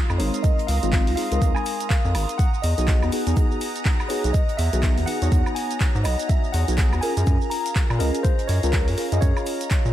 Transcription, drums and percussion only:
0.10 high woodblock, shaker
0.20 open hi-hat, shaker
0.34 closed hi-hat, shaker
0.44 kick, closed hi-hat, shaker
0.59 closed hi-hat, shaker
0.68 snare, open hi-hat, shaker
0.83 closed hi-hat, shaker
0.93 kick, snare, clap, closed hi-hat, shaker
1.07 open hi-hat, shaker
1.17 snare, open hi-hat, shaker
1.32 closed hi-hat, shaker
1.42 kick, closed hi-hat, shaker
1.56 high woodblock, shaker
1.66 open hi-hat, shaker
1.81 closed hi-hat, shaker
1.90 kick, snare, clap, closed hi-hat, shaker
2.05 shaker
2.15 open hi-hat, high woodblock, shaker
2.29 closed hi-hat, shaker
2.39 kick, closed hi-hat, shaker
2.54 shaker
2.64 open hi-hat, shaker
2.78 closed hi-hat, shaker
2.88 kick, snare, clap, closed hi-hat, shaker
3.02 high woodblock, shaker
3.12 open hi-hat, shaker
3.27 closed hi-hat, shaker
3.37 kick, closed hi-hat, shaker
3.51 shaker
3.61 open hi-hat, shaker
3.76 closed hi-hat, shaker
3.85 kick, snare, clap, closed hi-hat, shaker
4.00 high woodblock, shaker
4.10 open hi-hat, shaker
4.24 closed hi-hat, shaker
4.34 kick, closed hi-hat, shaker
4.49 closed hi-hat, shaker
4.59 snare, open hi-hat, shaker
4.73 closed hi-hat, shaker
4.83 kick, snare, clap, closed hi-hat, shaker
4.98 open hi-hat, shaker
5.07 snare, open hi-hat, shaker
5.22 closed hi-hat, shaker
5.32 kick, closed hi-hat, shaker
5.46 high woodblock, shaker
5.56 open hi-hat, shaker
5.71 closed hi-hat, shaker
5.80 kick, snare, clap, closed hi-hat, shaker
5.95 shaker
6.04 open hi-hat, high woodblock, shaker
6.20 closed hi-hat, shaker
6.29 kick, closed hi-hat, shaker
6.44 shaker
6.54 open hi-hat, shaker
6.68 closed hi-hat, shaker
6.78 kick, snare, clap, closed hi-hat, shaker
6.93 high woodblock, shaker
7.02 open hi-hat, shaker
7.17 closed hi-hat, shaker
7.27 kick, closed hi-hat, shaker
7.42 shaker
7.51 open hi-hat, shaker
7.66 closed hi-hat, shaker
7.75 kick, snare, clap, closed hi-hat, shaker
7.90 high woodblock, shaker
8.00 open hi-hat, shaker
8.15 closed hi-hat, shaker
8.25 kick, closed hi-hat, shaker
8.39 closed hi-hat, shaker
8.49 snare, open hi-hat, shaker
8.63 closed hi-hat, shaker
8.73 kick, snare, clap, closed hi-hat, shaker
8.88 open hi-hat, shaker
8.97 snare, open hi-hat, shaker
9.12 closed hi-hat, shaker
9.22 kick, closed hi-hat, shaker
9.37 high woodblock, shaker
9.46 open hi-hat, shaker
9.61 closed hi-hat, shaker
9.70 kick, snare, clap, closed hi-hat, shaker
9.85 shaker

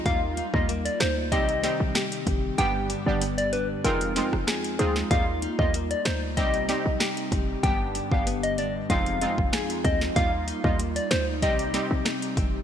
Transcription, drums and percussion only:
0.06 kick, closed hi-hat
0.37 closed hi-hat
0.54 kick
0.69 closed hi-hat
0.86 closed hi-hat
1.00 cross-stick, snare, closed hi-hat
1.32 kick, closed hi-hat
1.49 closed hi-hat
1.63 snare, closed hi-hat
1.95 cross-stick, snare, closed hi-hat
2.12 closed hi-hat
2.27 kick, closed hi-hat
2.58 closed hi-hat
2.90 closed hi-hat
3.22 closed hi-hat
3.38 closed hi-hat
3.53 closed hi-hat
3.85 closed hi-hat
4.01 closed hi-hat
4.16 snare, closed hi-hat
4.33 cross-stick
4.47 cross-stick, snare, closed hi-hat
4.64 closed hi-hat
4.79 closed hi-hat
4.96 snare
5.11 kick, closed hi-hat
5.42 closed hi-hat
5.59 kick
5.74 closed hi-hat
5.91 closed hi-hat
6.05 cross-stick, snare, closed hi-hat
6.37 kick, closed hi-hat
6.54 closed hi-hat
6.69 snare, closed hi-hat
7.00 cross-stick, snare, closed hi-hat
7.17 closed hi-hat
7.32 kick, closed hi-hat
7.63 kick, closed hi-hat
7.95 closed hi-hat
8.12 kick
8.27 closed hi-hat
8.43 closed hi-hat
8.58 closed hi-hat
8.90 kick, closed hi-hat
9.06 closed hi-hat
9.21 closed hi-hat
9.38 kick
9.53 cross-stick, snare, closed hi-hat
9.70 closed hi-hat
9.85 kick, closed hi-hat
10.01 snare
10.16 kick, closed hi-hat
10.48 closed hi-hat
10.64 kick
10.80 closed hi-hat
10.96 closed hi-hat
11.11 cross-stick, snare, closed hi-hat
11.42 kick, closed hi-hat
11.59 closed hi-hat
11.74 snare, closed hi-hat
12.05 cross-stick, snare, closed hi-hat
12.22 closed hi-hat
12.37 kick, closed hi-hat

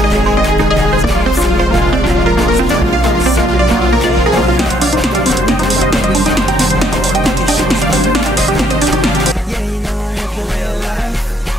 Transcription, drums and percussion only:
4.59 snare, closed hi-hat
4.70 closed hi-hat
4.81 open hi-hat
4.93 closed hi-hat
5.04 snare, closed hi-hat
5.15 closed hi-hat
5.26 open hi-hat
5.31 closed hi-hat
5.37 closed hi-hat
5.48 snare, closed hi-hat
5.59 closed hi-hat
5.70 open hi-hat
5.81 closed hi-hat
5.93 snare, closed hi-hat
6.04 closed hi-hat
6.15 open hi-hat
6.26 closed hi-hat
6.37 snare, closed hi-hat
6.48 closed hi-hat
6.59 open hi-hat
6.70 closed hi-hat
6.82 snare, closed hi-hat
6.93 closed hi-hat
7.04 open hi-hat
7.09 closed hi-hat
7.15 closed hi-hat
7.26 snare, closed hi-hat
7.37 closed hi-hat
7.48 open hi-hat
7.59 closed hi-hat
7.70 snare, closed hi-hat
7.82 closed hi-hat
7.93 open hi-hat
8.04 closed hi-hat
8.15 snare, closed hi-hat
8.26 closed hi-hat
8.37 open hi-hat
8.48 closed hi-hat
8.59 snare, closed hi-hat
8.70 closed hi-hat
8.81 open hi-hat
8.87 closed hi-hat
8.93 closed hi-hat
9.04 snare, closed hi-hat
9.15 closed hi-hat
9.26 open hi-hat

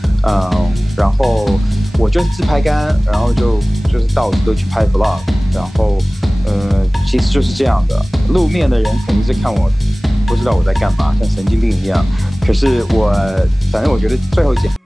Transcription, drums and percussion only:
0.04 kick, closed hi-hat, ride, cabasa
0.17 closed hi-hat
0.28 open hi-hat, cabasa
0.41 closed hi-hat, cabasa
0.52 kick, snare, closed hi-hat, ride, cabasa
0.65 closed hi-hat
0.76 open hi-hat, cabasa
0.89 closed hi-hat, cabasa
0.99 kick, closed hi-hat, ride, cabasa
1.13 closed hi-hat
1.23 open hi-hat, cabasa, high woodblock
1.37 closed hi-hat, cabasa
1.47 kick, snare, closed hi-hat, ride
1.61 closed hi-hat
1.71 open hi-hat, cabasa
1.84 closed hi-hat, cabasa
1.94 kick, closed hi-hat, ride, cabasa
2.08 closed hi-hat
2.19 open hi-hat, cabasa, high woodblock
2.32 closed hi-hat, cabasa
2.42 kick, snare, closed hi-hat, ride, cabasa
2.56 closed hi-hat
2.66 open hi-hat, cabasa
2.79 closed hi-hat, cabasa
2.90 kick, closed hi-hat, ride, cabasa
3.03 closed hi-hat
3.13 kick, open hi-hat, cabasa, high woodblock
3.27 closed hi-hat, cabasa
3.37 kick, snare, closed hi-hat, ride
3.51 closed hi-hat
3.61 open hi-hat, cabasa
3.75 closed hi-hat, cabasa
3.85 kick, closed hi-hat, ride, cabasa
3.99 closed hi-hat
4.09 open hi-hat, cabasa
4.22 closed hi-hat, cabasa
4.32 kick, snare, closed hi-hat, ride
4.46 closed hi-hat
4.57 open hi-hat, cabasa
4.70 closed hi-hat, cabasa
4.80 kick, closed hi-hat, ride, cabasa
4.94 closed hi-hat
5.04 open hi-hat, cabasa, high woodblock
5.18 closed hi-hat, cabasa
5.28 kick, snare, closed hi-hat, ride, cabasa
5.42 closed hi-hat
5.52 open hi-hat, cabasa
5.66 closed hi-hat, cabasa
5.75 kick, closed hi-hat, ride, cabasa
5.89 closed hi-hat
5.99 open hi-hat, cabasa
6.13 closed hi-hat, cabasa
6.23 kick, snare, closed hi-hat, ride
6.37 closed hi-hat
6.47 open hi-hat, cabasa
6.60 closed hi-hat, cabasa
6.71 kick, closed hi-hat, ride, cabasa
6.84 closed hi-hat
6.94 kick, open hi-hat, cabasa, high woodblock
7.08 closed hi-hat, cabasa
7.18 kick, snare, closed hi-hat, ride, cabasa
7.32 closed hi-hat
7.42 open hi-hat, cabasa
7.56 closed hi-hat, cabasa
7.66 kick, closed hi-hat, ride, cabasa
7.79 closed hi-hat
7.90 open hi-hat, cabasa
8.03 closed hi-hat, cabasa
8.13 kick, snare, closed hi-hat, ride, cabasa
8.27 closed hi-hat
8.37 open hi-hat, cabasa
8.51 closed hi-hat, cabasa
8.61 kick, closed hi-hat, ride, cabasa
8.75 closed hi-hat
8.85 open hi-hat, cabasa, high woodblock
8.99 closed hi-hat, cabasa
9.09 kick, snare, closed hi-hat, ride
9.22 closed hi-hat
9.33 open hi-hat, cabasa
9.46 closed hi-hat, cabasa
9.56 kick, closed hi-hat, ride, cabasa
9.70 closed hi-hat
9.80 open hi-hat, cabasa
9.94 closed hi-hat, cabasa
10.04 kick, snare, closed hi-hat, ride, cabasa
10.18 closed hi-hat
10.28 open hi-hat, cabasa, high woodblock
10.42 closed hi-hat, cabasa
10.52 kick, closed hi-hat, ride, cabasa
10.65 closed hi-hat
10.75 kick, open hi-hat, cabasa, high woodblock
10.89 closed hi-hat, cabasa
10.99 kick, snare, closed hi-hat, ride, cabasa
11.13 closed hi-hat
11.23 open hi-hat, cabasa
11.37 closed hi-hat, cabasa
11.47 kick, closed hi-hat, ride, cabasa
11.61 closed hi-hat
11.71 open hi-hat, cabasa
11.84 closed hi-hat, cabasa
11.95 kick, snare, closed hi-hat, ride, cabasa
12.08 closed hi-hat
12.19 open hi-hat, cabasa
12.32 closed hi-hat, cabasa
12.42 kick, closed hi-hat, ride, cabasa
12.56 closed hi-hat
12.66 open hi-hat, cabasa, high woodblock
12.80 closed hi-hat, cabasa
12.90 kick, snare, closed hi-hat, ride, cabasa
13.03 closed hi-hat
13.14 open hi-hat, cabasa
13.27 closed hi-hat, cabasa
13.37 kick, closed hi-hat, ride, cabasa
13.51 closed hi-hat
13.61 open hi-hat, cabasa
13.75 closed hi-hat, cabasa
13.85 kick, snare, closed hi-hat, ride, cabasa
13.99 closed hi-hat
14.09 open hi-hat, cabasa
14.22 closed hi-hat, cabasa
14.32 kick, closed hi-hat, ride, cabasa
14.46 closed hi-hat
14.56 kick, open hi-hat, cabasa, high woodblock
14.70 closed hi-hat, cabasa

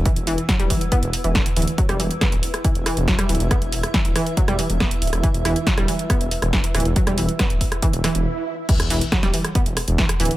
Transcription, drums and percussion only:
0.06 kick, closed hi-hat
0.16 closed hi-hat
0.27 open hi-hat
0.38 closed hi-hat
0.49 kick, snare, closed hi-hat
0.60 closed hi-hat
0.70 kick, open hi-hat
0.81 closed hi-hat
0.92 kick, closed hi-hat
1.03 closed hi-hat
1.13 open hi-hat
1.24 closed hi-hat
1.35 kick, snare, closed hi-hat
1.46 closed hi-hat
1.57 open hi-hat
1.62 closed hi-hat
1.67 closed hi-hat
1.78 kick, closed hi-hat
1.89 cross-stick, closed hi-hat
2.00 open hi-hat
2.11 closed hi-hat
2.21 kick, cross-stick, snare, closed hi-hat
2.32 closed hi-hat
2.43 open hi-hat
2.54 cross-stick, closed hi-hat
2.64 kick, closed hi-hat
2.75 closed hi-hat
2.86 cross-stick, open hi-hat
2.97 closed hi-hat
3.08 kick, snare, closed hi-hat
3.19 cross-stick, closed hi-hat
3.29 open hi-hat
3.35 closed hi-hat
3.40 closed hi-hat
3.51 kick, cross-stick, closed hi-hat
3.62 closed hi-hat
3.72 open hi-hat
3.83 cross-stick, closed hi-hat
3.94 kick, snare, closed hi-hat
4.05 closed hi-hat
4.16 cross-stick, open hi-hat
4.26 closed hi-hat
4.37 kick, closed hi-hat
4.48 cross-stick, closed hi-hat
4.59 open hi-hat
4.70 closed hi-hat
4.80 kick, cross-stick, snare, closed hi-hat
4.91 closed hi-hat
5.02 open hi-hat
5.07 closed hi-hat
5.13 cross-stick, closed hi-hat
5.23 kick, closed hi-hat
5.34 closed hi-hat
5.45 cross-stick, open hi-hat
5.56 closed hi-hat
5.67 kick, snare, closed hi-hat
5.78 cross-stick, closed hi-hat
5.88 open hi-hat
5.99 closed hi-hat
6.10 kick, cross-stick, closed hi-hat
6.21 closed hi-hat
6.31 open hi-hat
6.42 cross-stick, closed hi-hat
6.53 kick, snare, closed hi-hat
6.64 closed hi-hat
6.75 cross-stick, open hi-hat
6.80 closed hi-hat
6.85 closed hi-hat
6.96 kick, closed hi-hat
7.07 cross-stick, closed hi-hat
7.18 open hi-hat
7.29 closed hi-hat
7.39 kick, cross-stick, snare, closed hi-hat
7.50 closed hi-hat
7.61 kick, open hi-hat
7.72 cross-stick, closed hi-hat
7.82 kick, closed hi-hat
7.93 closed hi-hat
8.04 cross-stick, snare, open hi-hat
8.15 closed hi-hat
8.69 kick, closed hi-hat, crash
8.80 cross-stick, closed hi-hat
8.90 open hi-hat
9.01 closed hi-hat
9.12 kick, cross-stick, snare, closed hi-hat
9.23 snare, closed hi-hat
9.34 open hi-hat
9.44 cross-stick, closed hi-hat
9.55 kick, closed hi-hat
9.66 closed hi-hat
9.77 cross-stick, open hi-hat
9.88 closed hi-hat
9.98 kick, snare, closed hi-hat
10.09 cross-stick, closed hi-hat
10.20 open hi-hat
10.25 closed hi-hat
10.31 closed hi-hat

